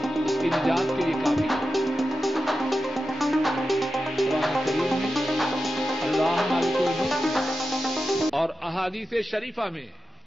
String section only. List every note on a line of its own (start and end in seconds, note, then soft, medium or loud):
0.00 3.90 C3 medium
0.00 3.90 C4 medium
0.00 3.90 D4 medium
0.00 3.90 D#4 medium
3.94 8.30 C3 medium
3.94 8.30 C4 medium
3.94 7.80 D#4 medium
3.94 8.30 G#4 medium
7.84 8.30 F4 medium